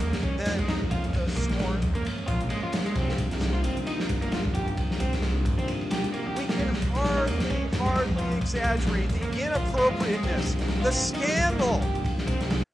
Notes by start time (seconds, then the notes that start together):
Already playing: G#3 A#3 C#4
0.00 F2 A#3, closed hi-hat, ride
0.13 snare, closed hi-hat, high conga
0.23 C#4, kick, closed hi-hat, ride
0.45 F2, snare, closed hi-hat, ride, high conga
0.59 G#3, kick, closed hi-hat
0.68 D#4, snare, closed hi-hat, ride
0.82 kick, high conga
0.91 F4, kick, closed hi-hat, ride, low conga
1.04 closed hi-hat, ride
1.13 kick, closed hi-hat, ride
1.27 snare, high conga
1.36 A#3, kick, closed hi-hat, ride, low conga
1.49 A#1, snare, closed hi-hat
1.59 snare, closed hi-hat, ride, high conga
1.82 F2, kick, closed hi-hat, ride
1.95 A#3, closed hi-hat, high conga
2.05 closed hi-hat, ride
2.18 ride
2.27 A#1 F4, kick, closed hi-hat, ride, high conga
2.41 A#1, closed hi-hat, low conga
2.50 G#3, closed hi-hat, ride
2.63 F4, high conga
2.72 snare, closed hi-hat, ride
2.86 G#3, closed hi-hat
2.95 C2 C3 G3 C4 D4 D#4 F4, kick, closed hi-hat, ride
3.08 snare, high conga
3.18 kick, closed hi-hat, ride, low conga
3.31 C2, snare, closed hi-hat
3.41 snare, closed hi-hat, ride, high conga
3.54 F4, ride
3.64 G1 C4, closed hi-hat, ride
3.77 closed hi-hat, high conga
3.87 D#4, closed hi-hat, ride
4.00 snare
4.09 G1, kick, closed hi-hat, ride, high conga
4.22 A#3, closed hi-hat
4.32 F4, snare, closed hi-hat, ride
4.45 kick, high conga
4.54 G4, kick, closed hi-hat, ride, low conga
4.67 closed hi-hat, ride
4.77 kick, closed hi-hat, ride
4.90 snare, high conga
5.00 C4, kick, closed hi-hat, ride, low conga
5.13 C2, snare, closed hi-hat
5.22 snare, closed hi-hat, ride, high conga
5.45 G1, kick, closed hi-hat, ride
5.58 C4, closed hi-hat, high conga
5.68 closed hi-hat, ride
5.81 ride
5.91 G4, snare, closed hi-hat, ride, high conga, low conga
6.04 closed hi-hat, ride, low conga
6.14 A#3, closed hi-hat, ride
6.27 G4, high conga
6.36 closed hi-hat, ride
6.49 A#3, snare, closed hi-hat, ride
6.59 A#1 G#3 A#3 C#4, kick, closed hi-hat, ride
6.72 snare, high conga
6.82 kick, closed hi-hat, ride, low conga
6.95 A#1, snare, closed hi-hat
7.04 snare, closed hi-hat, ride, high conga
7.18 D#4, ride
7.27 F2 A#3, closed hi-hat, ride
7.40 snare, closed hi-hat, high conga
7.50 C#4, kick, closed hi-hat, ride
7.73 F2, snare, closed hi-hat, ride, high conga
7.86 G#3, kick, closed hi-hat
7.95 D#4, snare, closed hi-hat, ride
8.09 kick, high conga
8.18 F4, kick, closed hi-hat, ride, low conga
8.32 closed hi-hat, ride
8.41 kick, closed hi-hat, ride
8.54 snare, high conga
8.64 A#3, kick, closed hi-hat, ride, low conga
8.77 A#1, snare, closed hi-hat
8.87 snare, closed hi-hat, ride, high conga
9.09 F2, kick, closed hi-hat, ride
9.22 A#3, closed hi-hat, high conga
9.32 closed hi-hat, ride
9.45 ride
9.55 A#1 F4, kick, closed hi-hat, ride, high conga
9.68 A#1, closed hi-hat, low conga
9.78 G#3, closed hi-hat, ride
9.91 F4, high conga
10.00 snare, closed hi-hat, ride
10.14 G#3, closed hi-hat
10.23 C2 C3 G3 A#3 C4 D4 D#4 F4, kick, closed hi-hat, ride
10.36 snare, high conga
10.46 kick, closed hi-hat, ride, low conga
10.59 C2, snare, closed hi-hat
10.68 snare, closed hi-hat, ride, high conga
10.82 F4, ride
10.91 G1 C4, closed hi-hat, ride
11.04 closed hi-hat, high conga
11.14 D#4, closed hi-hat, ride
11.27 snare
11.37 G1, kick, closed hi-hat, ride, high conga
11.50 A#3, closed hi-hat
11.59 F4, snare, closed hi-hat, ride
11.72 kick, high conga
11.82 G4, kick, closed hi-hat, ride, low conga
11.95 closed hi-hat, ride
12.05 kick, closed hi-hat, ride
12.18 snare, high conga
12.27 C4, kick, closed hi-hat, ride, low conga
12.41 C2, snare, closed hi-hat
12.50 snare, closed hi-hat, ride, high conga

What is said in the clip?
than the scorn of her neighbors? We can hardly, hardly exaggerate the inappropriateness, the scandal